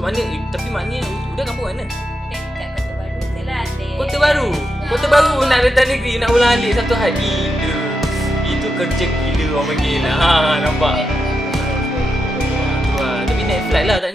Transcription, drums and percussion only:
0.14 closed hi-hat medium
0.58 closed hi-hat medium
1.02 snare medium
1.02 closed hi-hat medium
1.47 closed hi-hat medium
1.90 closed hi-hat medium
2.34 closed hi-hat soft
2.78 kick medium
2.78 closed hi-hat medium
3.21 kick medium
3.21 closed hi-hat soft
3.66 closed hi-hat medium
4.09 closed hi-hat medium
4.53 snare medium
4.53 closed hi-hat medium
4.97 closed hi-hat medium
5.19 snare soft
5.41 closed hi-hat medium
5.63 kick medium
5.85 closed hi-hat soft
6.28 kick loud
6.28 crash loud
6.28 crash medium
6.51 snare soft
6.72 kick medium
7.16 crash medium
8.03 snare loud
8.03 crash medium
8.91 crash medium
9.35 kick medium
9.78 kick loud
9.78 crash medium
10.22 kick medium
10.66 crash medium
11.54 snare loud
11.54 crash medium
12.40 crash medium
12.84 kick medium
13.28 kick loud
13.28 crash medium
13.49 snare soft
13.71 kick medium

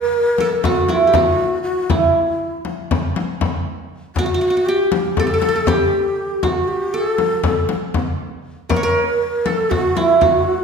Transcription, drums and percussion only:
0.38 frame drum medium
0.64 frame drum medium
0.89 frame drum medium
1.14 frame drum medium
1.90 frame drum medium
2.65 frame drum medium
2.91 frame drum medium
3.16 frame drum medium
3.41 frame drum medium
4.16 frame drum medium
4.92 frame drum medium
5.17 frame drum medium
5.42 frame drum medium
5.67 frame drum medium
6.43 frame drum medium
7.18 frame drum medium
7.43 frame drum medium
7.69 frame drum medium
7.94 frame drum medium
8.70 frame drum medium
9.46 frame drum medium
9.71 frame drum medium
9.97 frame drum medium
10.22 frame drum medium

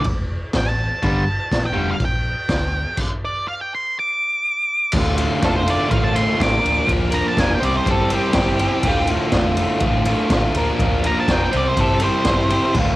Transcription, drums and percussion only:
0.04 kick loud
0.04 crash medium
0.53 kick loud
0.53 snare loud
0.53 crash medium
1.03 kick loud
1.03 crash medium
1.52 kick loud
1.52 snare loud
1.52 crash medium
2.00 kick loud
2.00 crash medium
2.49 kick loud
2.49 snare loud
2.49 crash medium
2.97 kick medium
2.97 crash medium
4.92 kick loud
4.92 crash loud
5.18 ride medium
5.42 kick loud
5.42 snare loud
5.42 ride medium
5.67 ride medium
5.91 kick loud
5.91 ride medium
6.16 ride medium
6.40 kick loud
6.40 snare loud
6.40 ride loud
6.65 ride medium
6.88 kick loud
6.88 ride loud
7.12 ride medium
7.37 kick loud
7.37 snare loud
7.37 ride medium
7.63 ride medium
7.86 kick loud
7.86 ride loud
8.10 ride medium
8.33 kick loud
8.33 snare loud
8.33 ride loud
8.59 ride medium
8.83 kick loud
8.83 ride loud
9.07 ride medium
9.32 kick loud
9.32 snare loud
9.32 ride medium
9.57 ride medium
9.80 kick loud
9.80 ride medium
10.05 ride medium
10.30 kick loud
10.30 snare loud
10.30 ride loud
10.55 ride medium
10.79 kick loud
10.79 ride loud
11.04 ride medium
11.28 kick loud
11.28 snare loud
11.28 ride medium
11.53 ride medium
11.77 kick loud
11.77 ride loud
12.00 ride medium
12.25 kick loud
12.25 snare loud
12.25 ride loud
12.50 ride medium
12.74 kick loud
12.74 crash medium

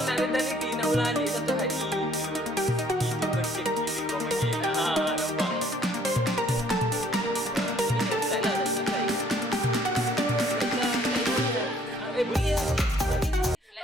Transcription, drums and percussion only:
0.07 closed hi-hat medium
0.18 closed hi-hat medium
0.39 open hi-hat loud
0.50 closed hi-hat medium
0.61 closed hi-hat medium
0.72 closed hi-hat soft
0.83 open hi-hat loud
0.94 closed hi-hat medium
0.94 mid tom medium
1.05 closed hi-hat medium
1.16 closed hi-hat soft
1.27 open hi-hat loud
1.37 closed hi-hat soft
1.48 closed hi-hat medium
1.59 closed hi-hat soft
1.70 open hi-hat loud
1.81 closed hi-hat medium
1.92 closed hi-hat medium
2.13 open hi-hat loud
2.24 closed hi-hat medium
2.35 closed hi-hat medium
2.46 closed hi-hat soft
2.57 open hi-hat loud
2.68 closed hi-hat medium
2.68 mid tom medium
2.79 closed hi-hat medium
2.90 closed hi-hat soft
3.00 open hi-hat loud
3.00 mid tom medium
3.11 closed hi-hat medium
3.22 closed hi-hat medium
3.33 closed hi-hat soft
3.33 mid tom medium
3.44 open hi-hat loud
3.55 closed hi-hat medium
3.66 closed hi-hat medium
3.77 closed hi-hat soft
3.87 open hi-hat loud
3.98 closed hi-hat medium
4.09 closed hi-hat medium
4.20 closed hi-hat soft
4.31 open hi-hat loud
4.42 closed hi-hat soft
4.42 mid tom medium
4.53 closed hi-hat medium
4.64 closed hi-hat soft
4.74 open hi-hat loud
4.85 closed hi-hat soft
4.96 closed hi-hat medium
5.07 closed hi-hat soft
5.18 open hi-hat loud
5.29 closed hi-hat soft
5.40 snare soft
5.40 closed hi-hat medium
5.61 open hi-hat loud
5.72 closed hi-hat medium
5.83 snare soft
5.83 closed hi-hat medium
5.94 closed hi-hat soft
6.05 open hi-hat loud
6.16 closed hi-hat soft
6.16 mid tom medium
6.27 snare medium
6.27 closed hi-hat medium
6.38 closed hi-hat soft
6.49 open hi-hat loud
6.49 mid tom medium
6.59 closed hi-hat soft
6.70 snare medium
6.70 closed hi-hat medium
6.81 closed hi-hat soft
6.81 mid tom medium
6.92 open hi-hat loud
7.03 closed hi-hat soft
7.14 snare medium
7.14 closed hi-hat medium
7.35 open hi-hat loud
7.46 closed hi-hat medium
7.57 snare medium
7.57 closed hi-hat medium
7.68 closed hi-hat soft
7.79 open hi-hat loud
7.90 closed hi-hat medium
7.90 mid tom medium
8.00 snare medium
8.00 closed hi-hat medium
8.11 closed hi-hat soft
8.22 open hi-hat loud
8.33 closed hi-hat medium
8.44 snare medium
8.44 closed hi-hat medium
8.55 closed hi-hat soft
8.66 open hi-hat loud
8.77 closed hi-hat medium
8.87 snare medium
8.87 closed hi-hat medium
9.09 snare medium
9.09 open hi-hat loud
9.20 closed hi-hat medium
9.31 snare medium
9.31 closed hi-hat medium
9.42 closed hi-hat soft
9.53 snare medium
9.53 open hi-hat loud
9.64 closed hi-hat medium
9.64 mid tom medium
9.74 snare medium
9.74 closed hi-hat medium
9.85 closed hi-hat soft
9.96 snare medium
9.96 open hi-hat loud
9.96 mid tom medium
10.07 closed hi-hat medium
10.18 snare medium
10.18 closed hi-hat medium
10.29 closed hi-hat soft
10.29 mid tom medium
10.40 snare medium
10.40 open hi-hat loud
10.51 closed hi-hat medium
10.62 snare medium
10.62 closed hi-hat medium
10.72 snare medium
10.83 snare medium
10.83 open hi-hat loud
10.94 snare medium
10.94 closed hi-hat medium
11.05 snare loud
11.05 closed hi-hat medium
11.16 snare medium
11.16 closed hi-hat soft
11.27 snare loud
11.27 open hi-hat loud
11.38 snare medium
11.38 closed hi-hat medium
11.38 mid tom medium
12.35 kick loud
12.35 closed hi-hat medium
12.35 crash loud
12.35 shaker medium
12.47 shaker soft
12.57 open hi-hat loud
12.57 shaker medium
12.68 closed hi-hat medium
12.68 mid tom medium
12.68 shaker soft
12.79 kick loud
12.79 clap loud
12.79 closed hi-hat medium
12.79 shaker medium
12.90 closed hi-hat soft
12.90 shaker soft
13.00 kick medium
13.00 open hi-hat loud
13.00 shaker medium
13.11 closed hi-hat medium
13.11 mid tom medium
13.11 shaker soft
13.22 kick loud
13.22 closed hi-hat medium
13.22 shaker soft
13.33 closed hi-hat soft
13.33 shaker soft
13.44 open hi-hat loud
13.44 mid tom medium
13.44 shaker medium

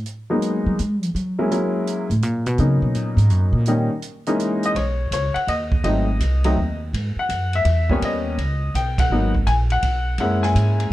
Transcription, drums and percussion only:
0.06 closed hi-hat soft
0.42 closed hi-hat soft
0.79 closed hi-hat soft
1.03 closed hi-hat soft
1.16 closed hi-hat soft
1.51 closed hi-hat soft
1.87 closed hi-hat soft
2.11 closed hi-hat soft
2.22 closed hi-hat soft
2.46 closed hi-hat soft
2.58 closed hi-hat soft
2.95 closed hi-hat soft
3.18 closed hi-hat soft
3.30 closed hi-hat soft
3.66 closed hi-hat soft
4.02 closed hi-hat soft
4.26 closed hi-hat soft
4.40 closed hi-hat soft
4.63 closed hi-hat soft
4.75 kick soft
4.75 ride medium
5.12 kick soft
5.12 hi-hat pedal medium
5.12 ride medium
5.36 ride soft
5.48 kick soft
5.48 ride medium
5.72 kick medium
5.84 kick soft
5.84 ride medium
6.20 kick soft
6.20 hi-hat pedal medium
6.20 ride medium
6.44 ride medium
6.57 kick soft
6.94 kick soft
6.94 ride medium
7.29 kick soft
7.29 hi-hat pedal soft
7.29 ride medium
7.53 ride soft
7.65 kick soft
7.65 ride medium
7.89 kick soft
8.02 kick soft
8.02 ride medium
8.38 kick soft
8.38 ride soft
8.75 kick soft
8.75 hi-hat pedal medium
8.75 ride medium
8.98 kick medium
8.98 ride medium
9.34 kick soft
9.47 kick soft
9.47 hi-hat pedal medium
9.47 ride medium
9.70 ride soft
9.82 kick soft
9.82 ride medium
10.18 kick soft
10.18 ride medium
10.43 snare soft
10.55 kick soft
10.55 hi-hat pedal soft
10.55 ride medium
10.80 ride soft

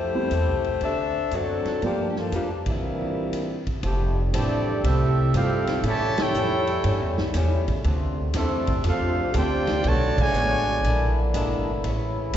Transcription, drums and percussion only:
0.31 kick soft
0.31 hi-hat pedal medium
0.31 ride medium
0.64 ride soft
0.81 kick soft
0.81 ride medium
1.31 kick soft
1.31 hi-hat pedal medium
1.31 ride medium
1.65 snare soft
1.65 ride soft
1.82 kick soft
1.82 ride medium
2.16 snare soft
2.32 kick soft
2.32 hi-hat pedal medium
2.32 ride medium
2.66 kick medium
2.66 ride medium
3.33 kick soft
3.33 hi-hat pedal medium
3.33 ride medium
3.67 kick medium
3.67 ride soft
3.83 kick soft
3.83 ride medium
4.34 kick soft
4.34 hi-hat pedal medium
4.34 ride medium
4.84 kick soft
4.84 ride medium
5.34 kick soft
5.34 hi-hat pedal medium
5.34 ride medium
5.67 snare medium
5.67 ride medium
5.83 kick soft
5.83 ride medium
6.18 snare medium
6.18 ride medium
6.34 hi-hat pedal medium
6.67 ride medium
6.84 kick soft
6.84 ride medium
7.18 snare medium
7.34 kick soft
7.34 snare soft
7.34 hi-hat pedal medium
7.34 ride medium
7.68 kick medium
7.68 ride medium
7.84 kick soft
7.84 ride medium
8.34 kick soft
8.34 snare soft
8.34 hi-hat pedal medium
8.34 ride medium
8.67 kick medium
8.67 ride medium
8.84 kick soft
8.84 ride medium
9.34 kick soft
9.34 hi-hat pedal medium
9.34 ride medium
9.67 snare medium
9.67 ride medium
9.84 kick soft
9.84 ride medium
10.18 kick loud
10.18 crash medium
10.34 hi-hat pedal medium
10.84 kick soft
10.84 ride medium
11.34 kick soft
11.34 hi-hat pedal medium
11.34 ride medium
11.84 kick soft
11.84 ride medium

